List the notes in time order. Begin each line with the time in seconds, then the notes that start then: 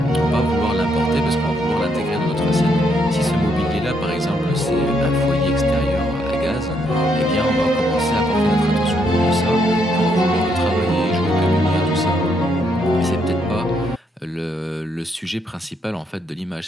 Already playing: D#3 A#3
0.00 F#4 A#4
0.07 D#2 D#3 A#3 F#4 A#4 F#5
0.28 F#3 F#4 D#5
0.49 D#3 A#4 F#5
0.67 F#3 F#4 D#5
0.85 D#2 D#3 A#4 F#5
1.06 F#3 F#4 D#5
1.25 D#3 A#4 F#5
1.42 F#3 F#4 D#5
1.60 D#2 D#3 A#4 F#5
1.79 F#3 C4 F#4 C5 D#5
1.97 D#3 G#3 G#4 A#4 F#5
2.16 D#3 F#3 A#3 F#4 A#4 D#5
2.21 F3
2.25 F4
2.30 C5
2.34 D#2 D#3 A3 C4 F4 A4 C5 D#5
2.53 F3 A4 F5
2.74 D#3 C5 D#5
2.90 F3 A#3 A4 A#4 F5
3.07 D#2 A3 A4 C5
3.11 D#3 D#5
3.26 F3 F4 A4 F5
3.44 F#3 F#4
3.48 D#3 C5 D#5
3.65 F3 A4
3.70 F5
3.82 D#2 D#3 F3 F4 C5
3.86 D#5
4.03 F3 A4 F5
4.23 D#3 C5 D#5
4.44 C#3 F3 A4 F5
4.52 A#3
4.56 F4
4.61 C#4 A#4 C#5
4.65 C#2 A#3 C#4 F4 C#5
4.85 A#3 C#5 F5
5.04 C#4 A#4 C#5
5.22 A#3 C#5 F5
5.41 C#2 C#4 A#4 C#5
5.59 A#3 C#5 F5
5.77 C#4 A#4 C#5
5.94 A#3 C#5 F5
6.13 C#2 C#4 A#4 C#5
6.32 A#3 C#5 F5
6.49 C#4 A#4 C#5
6.68 D#3 A#3 C#5 F5
6.74 C4
6.79 F#4
6.83 A#4
6.88 D#2 A#3 C4 F#4 C5 D#5
7.05 A#3 A#4 F#5
7.25 C4 C5 D#5
7.43 A#3 A#4 F#5
7.60 D#2 C4 C5 D#5
7.78 A#3 A#4 F#5
7.95 A#3 C4 A#4 C5 D#5
8.14 A#3 A#4 F#5
8.30 D#2 G#3 C4 G#4 C5 D#5
8.48 A#3 A#4 F#5
8.68 C4 C5 D#5
8.87 F2 A#3 A#4 F#5
8.92 C4
8.97 F4
9.01 F2 A4
9.05 F2 A3 C4 F4 C5 A5
9.23 A3 A4 F5
9.42 C4 C5 A5
9.60 A3 A4 F5
9.78 F2 C4 C5 A5
9.97 A3 A4 F5
10.15 F#3 C4 F#4 C5 A5
10.33 A3 A4 F5
10.51 F2 F3 C4 F4 C5 A5
10.69 F#3 A3 F#4 A4 F5
10.87 D#3 C4 D#4 C5 A5
11.05 F3 A3 F4 A4 F5
11.09 F#2 A#3
11.18 C#4
11.23 F#2 C#4 D#4 A#4 F#5
11.27 D#3 A#3 F#4
11.43 A#3 F#4 C#5
11.61 C#4 A#4 F#5
11.81 A#3 F#4 C#5
11.85 F2
11.90 A#3
11.94 F4
11.99 F2 C#4 F4 A#4 F5
12.04 A#3
12.20 A#3 F4 C#5
12.39 C#3 C#4 A#4 F5
12.58 A#3 F4 C#5
12.62 F2 A#2 A#3
12.68 A3
12.72 F#4
12.77 F2 D#5 F5
12.81 C3 F#3 A3 C4 F#4
13.00 A3 F4 D#5
13.20 C#3 F#3 C#4 F#4 F5
13.41 A#2 A3 A#3 F4 D#5
13.49 A#3
13.53 F4
13.58 A#1 C#5
13.62 C3 A#3 C4 C#4 F4 A#4
13.83 A#3 C#4 C#5